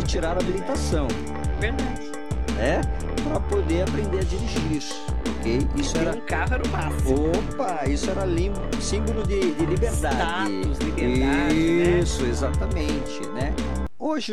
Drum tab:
CC |----------------|----------------|----------------|x---------------|
HH |x-x-x-x-x-x-x-x-|x-x-x-x-x-x-x-x-|x-x-x-x-x-x-x-x-|x-x-x-x-x-x-x-x-|
SD |---ro---r---o--r|---ro---r---o---|---ro---r---oo-r|---ro---r---o---|
BD |o---------o-----|o-o-------o-----|o-----o---------|o-o-------o-----|

CC |----------------|----------------|----------------|----------------|
HH |x-x-x-x-x-x-x-x-|x-x-x-x-x-x-x-x-|x-x-x-x-x-x-x-x-|x-x-x-x-x-x-x-x-|
SD |---ro------ro--r|---ro---r---o---|---ro------ro--r|---ro---r---o---|
BD |o---------o-----|o-o-------o-----|o---------o-----|o-o-------o-----|

CC |----------------|----------------|
HH |x-x-x-x-x-x-x-x-|x-x-x-x-x-x-x-x-|
SD |---ro------ro--r|---ro---r---o---|
BD |o---------o-----|o-o-------o-----|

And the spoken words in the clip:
e tirar a habilitação. Verdade. Né? Para poder aprender a dirigir, ok? Isso era um carro era o máximo. Né? Opa, né? isso era lim... símbolo de, de liberdade. Status, liberdade, né? Isso, né? exatamente, né? Hoje